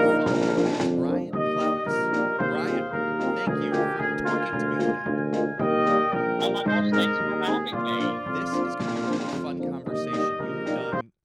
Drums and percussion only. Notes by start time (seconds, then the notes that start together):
0.26 concert bass drum, snare
0.80 concert bass drum, snare
1.33 concert bass drum
1.59 snare
1.86 concert bass drum
2.13 snare
2.40 concert bass drum
2.66 snare
2.93 concert bass drum
3.20 snare
3.47 concert bass drum
3.73 snare
4.00 concert bass drum
4.26 snare
4.53 concert bass drum
4.79 snare
5.06 concert bass drum
5.33 snare
5.59 concert bass drum
5.86 snare
6.13 concert bass drum
6.40 snare
6.66 concert bass drum
6.93 snare
7.19 concert bass drum
7.46 snare
7.73 concert bass drum
8.00 snare
8.26 concert bass drum
8.53 snare
8.80 concert bass drum, snare
9.33 concert bass drum, snare
9.86 concert bass drum
10.13 snare
10.40 concert bass drum
10.66 snare
10.93 concert bass drum